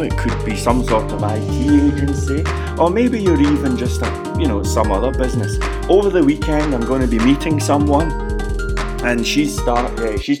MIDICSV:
0, 0, Header, 1, 9, 480
1, 0, Start_track
1, 0, Key_signature, -3, "major"
1, 0, Tempo, 394737
1, 125, Time_signature, 4, 2, 24, 8
1, 12447, End_track
2, 0, Start_track
2, 0, Title_t, "Synth bell"
2, 0, Program_c, 0, 98
2, 2046, Note_on_c, 0, 91, 107
2, 2723, Note_off_c, 0, 91, 0
2, 2765, Note_on_c, 0, 89, 99
2, 3917, Note_off_c, 0, 89, 0
2, 3966, Note_on_c, 0, 87, 105
2, 4417, Note_off_c, 0, 87, 0
2, 4447, Note_on_c, 0, 89, 93
2, 5358, Note_off_c, 0, 89, 0
2, 5886, Note_on_c, 0, 92, 96
2, 6563, Note_off_c, 0, 92, 0
2, 6605, Note_on_c, 0, 91, 83
2, 7757, Note_off_c, 0, 91, 0
2, 7805, Note_on_c, 0, 89, 109
2, 8257, Note_off_c, 0, 89, 0
2, 8287, Note_on_c, 0, 87, 89
2, 9678, Note_off_c, 0, 87, 0
2, 9726, Note_on_c, 0, 91, 107
2, 10403, Note_off_c, 0, 91, 0
2, 10446, Note_on_c, 0, 89, 94
2, 11597, Note_off_c, 0, 89, 0
2, 11645, Note_on_c, 0, 87, 105
2, 12097, Note_off_c, 0, 87, 0
2, 12126, Note_on_c, 0, 89, 100
2, 12447, Note_off_c, 0, 89, 0
2, 12447, End_track
3, 0, Start_track
3, 0, Title_t, "Guzheng"
3, 0, Program_c, 1, 107
3, 0, Note_on_c, 1, 62, 75
3, 0, Note_on_c, 1, 65, 80
3, 0, Note_on_c, 1, 67, 77
3, 125, Note_on_c, 1, 70, 108
3, 366, Note_on_c, 1, 68, 65
3, 438, Note_off_c, 1, 67, 0
3, 606, Note_on_c, 1, 67, 90
3, 679, Note_off_c, 1, 68, 0
3, 1082, Note_off_c, 1, 65, 0
3, 1087, Note_on_c, 1, 65, 85
3, 1328, Note_on_c, 1, 63, 85
3, 1401, Note_off_c, 1, 62, 0
3, 1557, Note_off_c, 1, 67, 0
3, 1562, Note_on_c, 1, 67, 91
3, 1807, Note_on_c, 1, 62, 83
3, 1880, Note_off_c, 1, 63, 0
3, 2042, Note_off_c, 1, 70, 0
3, 2047, Note_on_c, 1, 70, 101
3, 2288, Note_on_c, 1, 68, 72
3, 2361, Note_off_c, 1, 67, 0
3, 2524, Note_on_c, 1, 67, 94
3, 2597, Note_off_c, 1, 68, 0
3, 3000, Note_off_c, 1, 65, 0
3, 3005, Note_on_c, 1, 65, 88
3, 3239, Note_off_c, 1, 67, 0
3, 3244, Note_on_c, 1, 67, 82
3, 3960, Note_off_c, 1, 70, 0
3, 3965, Note_on_c, 1, 70, 112
3, 4207, Note_on_c, 1, 68, 75
3, 4280, Note_off_c, 1, 67, 0
3, 4445, Note_on_c, 1, 67, 83
3, 4518, Note_off_c, 1, 68, 0
3, 4923, Note_off_c, 1, 65, 0
3, 4928, Note_on_c, 1, 65, 88
3, 5166, Note_on_c, 1, 63, 84
3, 5239, Note_off_c, 1, 62, 0
3, 5403, Note_off_c, 1, 67, 0
3, 5408, Note_on_c, 1, 67, 92
3, 5642, Note_off_c, 1, 63, 0
3, 5647, Note_on_c, 1, 63, 78
3, 5881, Note_off_c, 1, 70, 0
3, 5886, Note_on_c, 1, 70, 108
3, 6124, Note_on_c, 1, 68, 76
3, 6197, Note_off_c, 1, 67, 0
3, 6364, Note_on_c, 1, 67, 98
3, 6437, Note_off_c, 1, 68, 0
3, 6839, Note_off_c, 1, 65, 0
3, 6844, Note_on_c, 1, 65, 85
3, 7080, Note_off_c, 1, 67, 0
3, 7085, Note_on_c, 1, 67, 84
3, 7801, Note_off_c, 1, 70, 0
3, 7806, Note_on_c, 1, 70, 111
3, 8047, Note_on_c, 1, 68, 70
3, 8120, Note_off_c, 1, 67, 0
3, 8286, Note_on_c, 1, 67, 85
3, 8359, Note_off_c, 1, 68, 0
3, 8762, Note_off_c, 1, 65, 0
3, 8767, Note_on_c, 1, 65, 95
3, 8935, Note_off_c, 1, 63, 0
3, 9004, Note_on_c, 1, 63, 88
3, 9242, Note_off_c, 1, 67, 0
3, 9247, Note_on_c, 1, 67, 88
3, 9479, Note_off_c, 1, 65, 0
3, 9484, Note_on_c, 1, 65, 78
3, 9721, Note_off_c, 1, 70, 0
3, 9726, Note_on_c, 1, 70, 103
3, 9964, Note_on_c, 1, 68, 72
3, 10037, Note_off_c, 1, 67, 0
3, 10205, Note_on_c, 1, 67, 105
3, 10278, Note_off_c, 1, 68, 0
3, 10682, Note_off_c, 1, 65, 0
3, 10687, Note_on_c, 1, 65, 85
3, 10922, Note_off_c, 1, 67, 0
3, 10926, Note_on_c, 1, 67, 79
3, 11642, Note_off_c, 1, 70, 0
3, 11646, Note_on_c, 1, 70, 112
3, 11887, Note_on_c, 1, 68, 69
3, 11960, Note_off_c, 1, 67, 0
3, 12126, Note_on_c, 1, 67, 80
3, 12199, Note_off_c, 1, 68, 0
3, 12292, Note_off_c, 1, 63, 0
3, 12447, Note_off_c, 1, 65, 0
3, 12447, Note_off_c, 1, 67, 0
3, 12447, Note_off_c, 1, 70, 0
3, 12447, End_track
4, 0, Start_track
4, 0, Title_t, "Harp"
4, 0, Program_c, 2, 46
4, 0, Note_on_c, 2, 50, 76
4, 0, Note_on_c, 2, 58, 88
4, 0, Note_on_c, 2, 60, 81
4, 0, Note_on_c, 2, 62, 105
4, 0, Note_on_c, 2, 65, 86
4, 125, Note_on_c, 2, 43, 93
4, 350, Note_off_c, 2, 50, 0
4, 365, Note_on_c, 2, 50, 84
4, 553, Note_off_c, 2, 65, 0
4, 605, Note_on_c, 2, 55, 88
4, 841, Note_off_c, 2, 58, 0
4, 846, Note_on_c, 2, 58, 88
4, 1080, Note_off_c, 2, 62, 0
4, 1085, Note_on_c, 2, 62, 96
4, 1321, Note_off_c, 2, 58, 0
4, 1326, Note_on_c, 2, 58, 78
4, 1374, Note_off_c, 2, 60, 0
4, 1553, Note_off_c, 2, 55, 0
4, 1567, Note_on_c, 2, 55, 86
4, 1790, Note_off_c, 2, 50, 0
4, 1805, Note_on_c, 2, 50, 77
4, 1867, Note_off_c, 2, 55, 0
4, 2107, Note_off_c, 2, 43, 0
4, 2107, Note_off_c, 2, 50, 0
4, 4489, Note_off_c, 2, 62, 0
4, 5236, Note_off_c, 2, 58, 0
4, 12447, End_track
5, 0, Start_track
5, 0, Title_t, "Ambient pad"
5, 0, Program_c, 3, 92
5, 2046, Note_on_c, 3, 65, 94
5, 2047, Note_on_c, 3, 51, 84
5, 2047, Note_on_c, 3, 55, 79
5, 5848, Note_off_c, 3, 51, 0
5, 5848, Note_off_c, 3, 55, 0
5, 5848, Note_off_c, 3, 65, 0
5, 5886, Note_on_c, 3, 63, 92
5, 5887, Note_on_c, 3, 46, 85
5, 5887, Note_on_c, 3, 56, 79
5, 9688, Note_off_c, 3, 46, 0
5, 9688, Note_off_c, 3, 63, 0
5, 9726, Note_on_c, 3, 48, 84
5, 9726, Note_on_c, 3, 65, 92
5, 12447, Note_off_c, 3, 48, 0
5, 12447, Note_off_c, 3, 56, 0
5, 12447, Note_off_c, 3, 65, 0
5, 12447, End_track
6, 0, Start_track
6, 0, Title_t, "808-style bass"
6, 0, Program_c, 4, 38
6, 126, Note_on_c, 4, 31, 109
6, 817, Note_off_c, 4, 31, 0
6, 846, Note_on_c, 4, 29, 106
6, 1422, Note_off_c, 4, 29, 0
6, 1446, Note_on_c, 4, 43, 104
6, 1792, Note_off_c, 4, 43, 0
6, 1806, Note_on_c, 4, 38, 110
6, 2036, Note_off_c, 4, 38, 0
6, 2046, Note_on_c, 4, 39, 116
6, 2391, Note_off_c, 4, 39, 0
6, 2406, Note_on_c, 4, 39, 101
6, 2636, Note_off_c, 4, 39, 0
6, 2646, Note_on_c, 4, 39, 102
6, 2876, Note_off_c, 4, 39, 0
6, 2886, Note_on_c, 4, 39, 104
6, 3923, Note_off_c, 4, 39, 0
6, 3967, Note_on_c, 4, 39, 113
6, 4658, Note_off_c, 4, 39, 0
6, 4686, Note_on_c, 4, 39, 106
6, 5032, Note_off_c, 4, 39, 0
6, 5286, Note_on_c, 4, 39, 109
6, 5526, Note_on_c, 4, 38, 104
6, 5545, Note_off_c, 4, 39, 0
6, 5640, Note_off_c, 4, 38, 0
6, 5646, Note_on_c, 4, 39, 108
6, 5876, Note_off_c, 4, 39, 0
6, 5886, Note_on_c, 4, 32, 111
6, 6126, Note_on_c, 4, 36, 98
6, 6144, Note_off_c, 4, 32, 0
6, 6240, Note_off_c, 4, 36, 0
6, 6246, Note_on_c, 4, 32, 99
6, 6476, Note_off_c, 4, 32, 0
6, 6486, Note_on_c, 4, 44, 103
6, 6716, Note_off_c, 4, 44, 0
6, 6726, Note_on_c, 4, 32, 104
6, 7763, Note_off_c, 4, 32, 0
6, 7806, Note_on_c, 4, 32, 110
6, 8497, Note_off_c, 4, 32, 0
6, 8526, Note_on_c, 4, 31, 107
6, 9102, Note_off_c, 4, 31, 0
6, 9126, Note_on_c, 4, 44, 107
6, 9472, Note_off_c, 4, 44, 0
6, 9486, Note_on_c, 4, 39, 104
6, 9716, Note_off_c, 4, 39, 0
6, 9726, Note_on_c, 4, 29, 116
6, 10072, Note_off_c, 4, 29, 0
6, 10086, Note_on_c, 4, 29, 101
6, 10316, Note_off_c, 4, 29, 0
6, 10326, Note_on_c, 4, 29, 103
6, 10556, Note_off_c, 4, 29, 0
6, 10566, Note_on_c, 4, 29, 105
6, 11603, Note_off_c, 4, 29, 0
6, 11646, Note_on_c, 4, 29, 109
6, 12337, Note_off_c, 4, 29, 0
6, 12366, Note_on_c, 4, 29, 107
6, 12447, Note_off_c, 4, 29, 0
6, 12447, End_track
7, 0, Start_track
7, 0, Title_t, "Impact"
7, 0, Program_c, 5, 103
7, 2046, Note_on_c, 5, 60, 89
7, 3966, Note_off_c, 5, 60, 0
7, 12447, End_track
8, 0, Start_track
8, 0, Title_t, "Reverse cymbal"
8, 0, Program_c, 6, 119
8, 1086, Note_on_c, 6, 60, 82
8, 2046, Note_off_c, 6, 60, 0
8, 12447, End_track
9, 0, Start_track
9, 0, Title_t, "Drums"
9, 46, Note_on_c, 9, 42, 36
9, 125, Note_off_c, 9, 42, 0
9, 125, Note_on_c, 9, 42, 82
9, 246, Note_off_c, 9, 42, 0
9, 246, Note_on_c, 9, 42, 49
9, 366, Note_on_c, 9, 39, 100
9, 368, Note_off_c, 9, 42, 0
9, 486, Note_on_c, 9, 42, 61
9, 488, Note_off_c, 9, 39, 0
9, 606, Note_off_c, 9, 42, 0
9, 606, Note_on_c, 9, 42, 62
9, 666, Note_off_c, 9, 42, 0
9, 666, Note_on_c, 9, 42, 55
9, 726, Note_off_c, 9, 42, 0
9, 726, Note_on_c, 9, 42, 45
9, 786, Note_off_c, 9, 42, 0
9, 786, Note_on_c, 9, 42, 39
9, 846, Note_on_c, 9, 46, 77
9, 908, Note_off_c, 9, 42, 0
9, 967, Note_off_c, 9, 46, 0
9, 967, Note_on_c, 9, 42, 60
9, 1086, Note_off_c, 9, 42, 0
9, 1086, Note_on_c, 9, 39, 107
9, 1086, Note_on_c, 9, 42, 89
9, 1204, Note_off_c, 9, 42, 0
9, 1204, Note_on_c, 9, 42, 54
9, 1208, Note_off_c, 9, 39, 0
9, 1325, Note_off_c, 9, 42, 0
9, 1325, Note_on_c, 9, 42, 74
9, 1446, Note_off_c, 9, 42, 0
9, 1447, Note_on_c, 9, 42, 56
9, 1566, Note_off_c, 9, 42, 0
9, 1566, Note_on_c, 9, 42, 80
9, 1646, Note_off_c, 9, 42, 0
9, 1646, Note_on_c, 9, 42, 63
9, 1726, Note_off_c, 9, 42, 0
9, 1726, Note_on_c, 9, 42, 48
9, 1806, Note_off_c, 9, 42, 0
9, 1806, Note_on_c, 9, 42, 37
9, 1886, Note_off_c, 9, 42, 0
9, 1886, Note_on_c, 9, 42, 50
9, 1966, Note_off_c, 9, 42, 0
9, 1966, Note_on_c, 9, 42, 59
9, 2046, Note_off_c, 9, 42, 0
9, 2046, Note_on_c, 9, 42, 83
9, 2047, Note_on_c, 9, 49, 105
9, 2166, Note_off_c, 9, 42, 0
9, 2166, Note_on_c, 9, 42, 52
9, 2168, Note_off_c, 9, 49, 0
9, 2288, Note_off_c, 9, 42, 0
9, 2406, Note_on_c, 9, 42, 61
9, 2526, Note_off_c, 9, 42, 0
9, 2526, Note_on_c, 9, 42, 66
9, 2587, Note_off_c, 9, 42, 0
9, 2587, Note_on_c, 9, 42, 55
9, 2647, Note_off_c, 9, 42, 0
9, 2647, Note_on_c, 9, 42, 46
9, 2706, Note_off_c, 9, 42, 0
9, 2706, Note_on_c, 9, 42, 39
9, 2766, Note_off_c, 9, 42, 0
9, 2766, Note_on_c, 9, 42, 80
9, 2886, Note_off_c, 9, 42, 0
9, 2886, Note_on_c, 9, 42, 63
9, 3006, Note_off_c, 9, 42, 0
9, 3006, Note_on_c, 9, 39, 116
9, 3006, Note_on_c, 9, 42, 87
9, 3123, Note_off_c, 9, 42, 0
9, 3123, Note_on_c, 9, 42, 58
9, 3127, Note_off_c, 9, 39, 0
9, 3245, Note_off_c, 9, 42, 0
9, 3245, Note_on_c, 9, 42, 77
9, 3366, Note_off_c, 9, 42, 0
9, 3366, Note_on_c, 9, 42, 58
9, 3485, Note_off_c, 9, 42, 0
9, 3485, Note_on_c, 9, 42, 80
9, 3606, Note_off_c, 9, 42, 0
9, 3726, Note_on_c, 9, 42, 62
9, 3806, Note_off_c, 9, 42, 0
9, 3806, Note_on_c, 9, 42, 47
9, 3886, Note_off_c, 9, 42, 0
9, 3886, Note_on_c, 9, 42, 36
9, 3966, Note_off_c, 9, 42, 0
9, 3966, Note_on_c, 9, 42, 88
9, 4086, Note_off_c, 9, 42, 0
9, 4086, Note_on_c, 9, 42, 52
9, 4207, Note_on_c, 9, 39, 102
9, 4208, Note_off_c, 9, 42, 0
9, 4326, Note_on_c, 9, 42, 64
9, 4328, Note_off_c, 9, 39, 0
9, 4446, Note_off_c, 9, 42, 0
9, 4446, Note_on_c, 9, 42, 65
9, 4506, Note_off_c, 9, 42, 0
9, 4506, Note_on_c, 9, 42, 54
9, 4566, Note_off_c, 9, 42, 0
9, 4566, Note_on_c, 9, 42, 48
9, 4626, Note_off_c, 9, 42, 0
9, 4626, Note_on_c, 9, 42, 38
9, 4686, Note_on_c, 9, 46, 79
9, 4748, Note_off_c, 9, 42, 0
9, 4806, Note_on_c, 9, 42, 64
9, 4807, Note_off_c, 9, 46, 0
9, 4926, Note_off_c, 9, 42, 0
9, 4926, Note_on_c, 9, 39, 114
9, 4926, Note_on_c, 9, 42, 91
9, 5044, Note_off_c, 9, 42, 0
9, 5044, Note_on_c, 9, 42, 56
9, 5047, Note_off_c, 9, 39, 0
9, 5165, Note_off_c, 9, 42, 0
9, 5165, Note_on_c, 9, 42, 76
9, 5287, Note_off_c, 9, 42, 0
9, 5287, Note_on_c, 9, 42, 58
9, 5406, Note_off_c, 9, 42, 0
9, 5406, Note_on_c, 9, 42, 81
9, 5527, Note_off_c, 9, 42, 0
9, 5646, Note_on_c, 9, 42, 63
9, 5726, Note_off_c, 9, 42, 0
9, 5726, Note_on_c, 9, 42, 49
9, 5806, Note_off_c, 9, 42, 0
9, 5806, Note_on_c, 9, 42, 36
9, 5886, Note_off_c, 9, 42, 0
9, 5886, Note_on_c, 9, 42, 83
9, 6006, Note_off_c, 9, 42, 0
9, 6006, Note_on_c, 9, 42, 50
9, 6128, Note_off_c, 9, 42, 0
9, 6246, Note_on_c, 9, 42, 60
9, 6366, Note_off_c, 9, 42, 0
9, 6366, Note_on_c, 9, 42, 63
9, 6426, Note_off_c, 9, 42, 0
9, 6426, Note_on_c, 9, 42, 57
9, 6486, Note_off_c, 9, 42, 0
9, 6486, Note_on_c, 9, 42, 46
9, 6546, Note_off_c, 9, 42, 0
9, 6546, Note_on_c, 9, 42, 38
9, 6606, Note_off_c, 9, 42, 0
9, 6606, Note_on_c, 9, 42, 81
9, 6727, Note_off_c, 9, 42, 0
9, 6727, Note_on_c, 9, 42, 61
9, 6846, Note_off_c, 9, 42, 0
9, 6846, Note_on_c, 9, 42, 90
9, 6847, Note_on_c, 9, 39, 114
9, 6964, Note_off_c, 9, 42, 0
9, 6964, Note_on_c, 9, 42, 58
9, 6968, Note_off_c, 9, 39, 0
9, 7084, Note_off_c, 9, 42, 0
9, 7084, Note_on_c, 9, 42, 78
9, 7206, Note_off_c, 9, 42, 0
9, 7206, Note_on_c, 9, 42, 60
9, 7325, Note_off_c, 9, 42, 0
9, 7325, Note_on_c, 9, 42, 82
9, 7446, Note_off_c, 9, 42, 0
9, 7566, Note_on_c, 9, 42, 62
9, 7646, Note_off_c, 9, 42, 0
9, 7646, Note_on_c, 9, 42, 47
9, 7726, Note_off_c, 9, 42, 0
9, 7726, Note_on_c, 9, 42, 36
9, 7805, Note_off_c, 9, 42, 0
9, 7805, Note_on_c, 9, 42, 84
9, 7926, Note_off_c, 9, 42, 0
9, 7926, Note_on_c, 9, 42, 51
9, 8046, Note_on_c, 9, 39, 106
9, 8047, Note_off_c, 9, 42, 0
9, 8166, Note_on_c, 9, 42, 62
9, 8168, Note_off_c, 9, 39, 0
9, 8286, Note_off_c, 9, 42, 0
9, 8286, Note_on_c, 9, 42, 65
9, 8346, Note_off_c, 9, 42, 0
9, 8346, Note_on_c, 9, 42, 55
9, 8406, Note_off_c, 9, 42, 0
9, 8406, Note_on_c, 9, 42, 47
9, 8465, Note_off_c, 9, 42, 0
9, 8465, Note_on_c, 9, 42, 39
9, 8525, Note_on_c, 9, 46, 77
9, 8587, Note_off_c, 9, 42, 0
9, 8646, Note_off_c, 9, 46, 0
9, 8646, Note_on_c, 9, 42, 61
9, 8766, Note_off_c, 9, 42, 0
9, 8766, Note_on_c, 9, 39, 116
9, 8766, Note_on_c, 9, 42, 89
9, 8884, Note_off_c, 9, 42, 0
9, 8884, Note_on_c, 9, 42, 56
9, 8887, Note_off_c, 9, 39, 0
9, 9005, Note_off_c, 9, 42, 0
9, 9005, Note_on_c, 9, 42, 73
9, 9126, Note_off_c, 9, 42, 0
9, 9126, Note_on_c, 9, 42, 58
9, 9246, Note_off_c, 9, 42, 0
9, 9246, Note_on_c, 9, 42, 82
9, 9326, Note_off_c, 9, 42, 0
9, 9326, Note_on_c, 9, 42, 67
9, 9406, Note_off_c, 9, 42, 0
9, 9406, Note_on_c, 9, 42, 50
9, 9486, Note_off_c, 9, 42, 0
9, 9486, Note_on_c, 9, 42, 38
9, 9567, Note_off_c, 9, 42, 0
9, 9567, Note_on_c, 9, 42, 51
9, 9646, Note_off_c, 9, 42, 0
9, 9646, Note_on_c, 9, 42, 63
9, 9726, Note_off_c, 9, 42, 0
9, 9726, Note_on_c, 9, 42, 84
9, 9846, Note_off_c, 9, 42, 0
9, 9846, Note_on_c, 9, 42, 52
9, 9968, Note_off_c, 9, 42, 0
9, 10087, Note_on_c, 9, 42, 62
9, 10206, Note_off_c, 9, 42, 0
9, 10206, Note_on_c, 9, 42, 65
9, 10266, Note_off_c, 9, 42, 0
9, 10266, Note_on_c, 9, 42, 56
9, 10326, Note_off_c, 9, 42, 0
9, 10326, Note_on_c, 9, 42, 46
9, 10386, Note_off_c, 9, 42, 0
9, 10386, Note_on_c, 9, 42, 38
9, 10445, Note_off_c, 9, 42, 0
9, 10445, Note_on_c, 9, 42, 75
9, 10566, Note_off_c, 9, 42, 0
9, 10566, Note_on_c, 9, 42, 62
9, 10686, Note_off_c, 9, 42, 0
9, 10686, Note_on_c, 9, 39, 116
9, 10686, Note_on_c, 9, 42, 87
9, 10804, Note_off_c, 9, 42, 0
9, 10804, Note_on_c, 9, 42, 58
9, 10808, Note_off_c, 9, 39, 0
9, 10925, Note_off_c, 9, 42, 0
9, 10925, Note_on_c, 9, 42, 74
9, 11046, Note_off_c, 9, 42, 0
9, 11046, Note_on_c, 9, 42, 58
9, 11165, Note_off_c, 9, 42, 0
9, 11165, Note_on_c, 9, 42, 79
9, 11287, Note_off_c, 9, 42, 0
9, 11406, Note_on_c, 9, 42, 59
9, 11486, Note_off_c, 9, 42, 0
9, 11486, Note_on_c, 9, 42, 47
9, 11566, Note_off_c, 9, 42, 0
9, 11566, Note_on_c, 9, 42, 37
9, 11646, Note_off_c, 9, 42, 0
9, 11646, Note_on_c, 9, 42, 84
9, 11766, Note_off_c, 9, 42, 0
9, 11766, Note_on_c, 9, 42, 49
9, 11887, Note_on_c, 9, 39, 106
9, 11888, Note_off_c, 9, 42, 0
9, 12007, Note_on_c, 9, 42, 61
9, 12008, Note_off_c, 9, 39, 0
9, 12126, Note_off_c, 9, 42, 0
9, 12126, Note_on_c, 9, 42, 66
9, 12186, Note_off_c, 9, 42, 0
9, 12186, Note_on_c, 9, 42, 57
9, 12246, Note_off_c, 9, 42, 0
9, 12246, Note_on_c, 9, 42, 49
9, 12306, Note_off_c, 9, 42, 0
9, 12306, Note_on_c, 9, 42, 39
9, 12365, Note_on_c, 9, 46, 78
9, 12428, Note_off_c, 9, 42, 0
9, 12447, Note_off_c, 9, 46, 0
9, 12447, End_track
0, 0, End_of_file